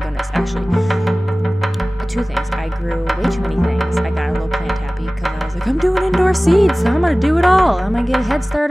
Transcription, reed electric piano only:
0.35 F3 A#3 G4
0.68 F3 A#3
0.76 A4
3.23 F3 A#3
3.28 G4
3.58 F3 A#3
3.66 A4
6.12 F3 A#3 G4
6.47 F3 A#3
6.54 A4

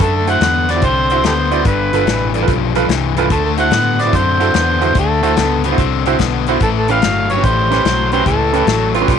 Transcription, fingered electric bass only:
0.00 F#2
0.41 E2
0.83 C2
1.24 D2
1.65 G1
2.06 A1
2.48 B1
2.89 C2
3.30 D2
3.71 A2
4.13 F#2
4.54 E2
4.96 D2
5.37 C#2
5.78 C2
6.20 B1
6.61 A1
7.02 G1
7.44 A1
7.85 B1
8.26 C#2
8.67 A1
9.08 B1

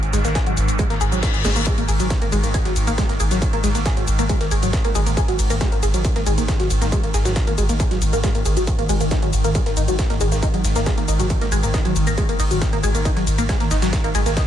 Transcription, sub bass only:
0.03 G#1
0.13 G#1
0.25 G#1
0.46 G#1
0.57 G#1
0.68 G#1
0.90 G#1
1.01 G#1
1.12 G#1
1.34 G#1
1.45 G#1
1.56 G#1
1.78 G#1
1.89 G#1
2.00 G#1
2.22 G#1
2.32 G#1
2.44 G#1
2.65 G#1
2.76 G#1
2.87 G#1
3.09 G#1
3.20 G#1
3.31 G#1
3.53 G#1
3.64 G#1
3.75 G#1
3.97 G#1
4.08 G#1
4.19 G#1
4.41 G#1
4.51 G#1
4.63 G#1
4.85 G#1
4.95 G#1
5.07 G#1
5.28 G#1
5.39 G#1
5.50 G#1
5.72 G#1
5.83 G#1
5.94 G#1
6.16 G#1
6.27 G#1
6.38 G#1
6.60 G#1
6.70 G#1
6.82 G#1
7.04 G#1
7.14 G#1
7.25 G#1
7.47 G#1
7.58 G#1
7.69 G#1
7.91 G#1
8.02 G#1
8.13 G#1
8.35 G#1
8.45 G#1
8.57 G#1
8.79 G#1
8.89 G#1
9.01 G#1
9.22 G#1
9.33 G#1
9.44 G#1
9.66 G#1
9.77 G#1
9.88 G#1
10.10 G#1
10.21 G#1
10.32 G#1
10.54 G#1
10.64 G#1
10.76 G#1
10.98 G#1
11.08 G#1
11.19 G#1
11.41 G#1
11.52 G#1
11.63 G#1
11.85 G#1
11.96 G#1
12.07 G#1
12.29 G#1
12.40 G#1
12.51 G#1
12.73 G#1
12.83 G#1
12.95 G#1
13.17 G#1
13.27 G#1
13.38 G#1
13.60 G#1
13.71 G#1
13.82 G#1
14.04 G#1
14.15 G#1
14.26 G#1

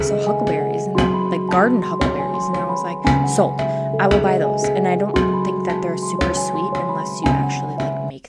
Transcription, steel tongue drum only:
Already playing: C#3 G#4 A4
0.11 D#5
0.27 G#5
0.45 G#4
0.60 F#5
0.95 F#3 F#4 C6
1.14 B5
1.49 A5
1.83 C6
2.00 C#5
2.19 G#5
2.34 C6
2.53 C#5
2.69 B5
3.04 C#3 C#4 G#5
3.24 F#5
3.59 E5
3.93 A4
4.10 G#4
4.28 D#5
4.44 G#5
4.63 G#4
4.80 F#5
5.14 F#3 F#4 C6
5.34 B5
5.68 A5
6.03 C6
6.19 C#5
6.37 G#5
6.55 C6
6.72 C#5
6.89 B5
7.24 C#3 C#4 G#5
7.43 F#5
7.78 E5

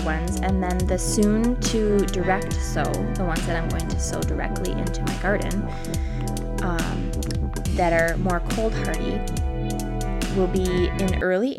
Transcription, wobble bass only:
Already playing: B1
0.80 E1
1.23 E1
2.51 E1
3.37 E1
4.23 E1
4.65 E1
5.94 E1
6.80 E1
7.22 E1
7.65 E1
8.08 E1
9.37 E1
10.23 E1
10.82 D#1
11.08 E1

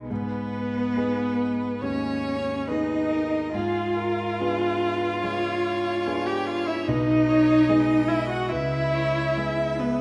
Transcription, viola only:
0.10 B3
1.83 C#4
2.69 D#4
3.53 F4
6.27 G4
6.46 F4
6.67 E4
6.86 D#4
8.08 E4
8.29 F#4
8.49 E4
9.80 B3

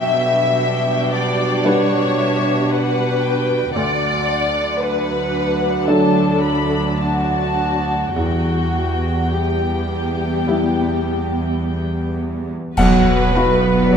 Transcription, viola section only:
Already playing: G3 D4
3.74 F#3 D4
8.15 G3 B3
12.77 B4
13.91 D5

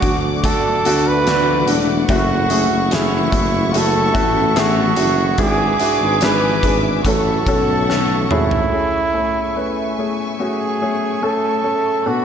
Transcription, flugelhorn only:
Already playing: F#4
0.46 A4
1.08 B4
2.12 F#4
2.95 E4
3.77 A4
4.60 F#4
5.42 G#4
6.24 B4
7.07 A4
8.32 E4
10.41 G#4
11.24 A4
12.07 F#4

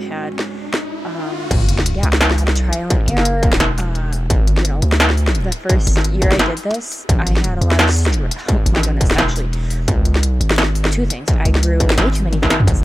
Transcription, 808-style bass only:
1.51 F#1
2.03 C#2
2.52 C2
3.08 F#1
3.60 E1
4.30 G#1
4.66 G1
4.83 D2
5.87 G#1
6.23 G1
7.09 A1
7.61 E2
8.66 A1
9.18 E1
9.88 C#2
10.24 C2
10.40 G#1
10.88 G1
11.45 C#2
11.98 G#1
12.67 F#1

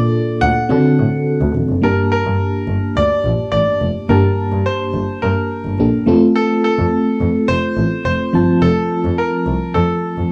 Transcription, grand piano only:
Already playing: D5
0.41 F#5
1.84 A#4
2.12 A#4
2.97 D5
3.52 D5
4.09 A#4
4.66 C5
5.22 A#4
6.36 A4
6.64 A4
7.48 C5
8.05 C5
8.62 A4
9.18 A#4
9.74 A4

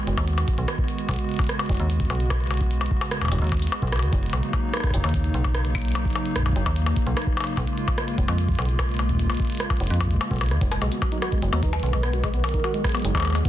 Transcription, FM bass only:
0.07 F#1
0.17 D#2
0.58 B1
1.09 B1
1.69 F#1
1.80 D#2
2.10 B1
3.32 F#1
3.42 D#2
3.82 B1
4.03 D#2
4.13 F#1
4.33 B1
4.94 F#1
5.04 D#2
5.34 B1
6.56 F#1
6.66 D#2
7.07 B1
7.57 B1
8.18 F1
8.28 F2
8.59 B1
9.80 F1
9.90 F2
10.31 B1
10.51 D#2
10.61 F1
10.82 B1
11.42 F#1
11.53 D#2
11.83 B1
13.05 F#1
13.15 D#2

